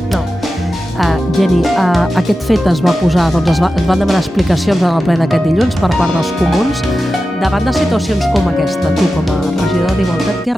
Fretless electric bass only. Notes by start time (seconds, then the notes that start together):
0.12 G2
0.57 F2
0.72 G#1
0.88 A#1
1.03 C2
1.49 C2
1.95 A#1
2.40 C2
2.56 C3
3.01 C2
3.17 C2
3.32 C#2
3.93 D#2
4.39 F2
4.70 D#3
5.01 D#3
5.16 C3
5.46 F1
5.62 G1
5.77 G#1
5.92 B1
6.38 C#2
6.69 B1
6.84 B2
7.45 C#2
7.75 F2
8.06 C#2
8.36 D#2
8.82 F2
9.13 D#2
9.28 D#3
9.58 G#1
9.89 A#1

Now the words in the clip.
no. Uh, Jenny, uh, aquest fet es va posar, doncs es, va, es van demanar explicacions en el ple d'aquest dilluns per part dels comuns. Davant de situacions com aquesta, tu com a regidora d'Igualtat, què